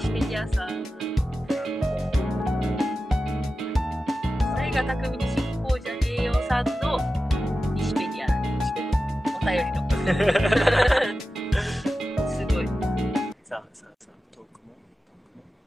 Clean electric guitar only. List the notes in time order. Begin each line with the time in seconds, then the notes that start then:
0.03 A3 D#4 G#4
0.19 A3 D#4 G#4
0.35 muted clean electric guitar stroke
0.52 muted clean electric guitar stroke
0.68 A3 D#4 G#4
0.84 muted clean electric guitar stroke
1.00 A3 D#4 G#4
1.33 muted clean electric guitar stroke
1.49 muted clean electric guitar stroke
1.65 A3 D#4 G#4
1.81 muted clean electric guitar stroke
1.97 muted clean electric guitar stroke
2.13 A3 D#4 G#4
2.29 muted clean electric guitar stroke
2.46 muted clean electric guitar stroke
2.62 A3 D#4 G#4
2.78 A3 D#4 G#4
2.94 muted clean electric guitar stroke
3.10 muted clean electric guitar stroke
3.26 A3 D#4 G#4
3.42 muted clean electric guitar stroke
3.59 A3 D#4 G#4
3.91 muted clean electric guitar stroke
4.07 muted clean electric guitar stroke
4.23 A3 D#4 G#4
4.39 muted clean electric guitar stroke
4.56 muted clean electric guitar stroke
4.72 E4 G#4 C#5
4.88 muted clean electric guitar stroke
5.04 muted clean electric guitar stroke
5.20 E4 G#4 C#5
5.37 E4 G#4 C#5
5.53 muted clean electric guitar stroke
5.69 muted clean electric guitar stroke
5.86 E4 G#4 C#5
6.01 muted clean electric guitar stroke
6.18 E4 G#4 C#5
6.34 E4 G#4 C#5
6.50 muted clean electric guitar stroke
6.66 muted clean electric guitar stroke
6.83 E4 G#4 C#5
6.99 muted clean electric guitar stroke
7.15 muted clean electric guitar stroke
7.31 A3 D#4 G#4
7.47 muted clean electric guitar stroke
7.64 muted clean electric guitar stroke
7.79 A3 D#4 G#4
7.95 A3 D#4 G#4
8.11 muted clean electric guitar stroke
8.28 muted clean electric guitar stroke
8.44 A3 D#4 G#4
8.60 muted clean electric guitar stroke
8.76 A3 D#4 G#4
9.09 muted clean electric guitar stroke
9.25 muted clean electric guitar stroke
9.41 A3 D#4 G#4
9.58 muted clean electric guitar stroke
9.74 muted clean electric guitar stroke
9.90 A3 D#4 G#4
10.06 muted clean electric guitar stroke
10.22 muted clean electric guitar stroke
10.39 A3 D#4 G#4
10.55 A3 D#4 G#4
10.71 muted clean electric guitar stroke
10.87 muted clean electric guitar stroke
11.03 A3 D#4 G#4
11.20 muted clean electric guitar stroke
11.36 A3 D#4 G#4
11.68 muted clean electric guitar stroke
11.84 muted clean electric guitar stroke
12.00 A3 D#4 G#4
12.17 muted clean electric guitar stroke
12.33 muted clean electric guitar stroke
12.49 A3 D#4 G#4
12.65 muted clean electric guitar stroke
12.81 muted clean electric guitar stroke
12.97 A3 D#4 G#4
13.14 A3 D#4 G#4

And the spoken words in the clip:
西ペディアさん。やっほ西賀匠西宮校じゃねえよさんの西ペディアだね。ペディお便りの。すごい。ア。さあさあさあ、トークも。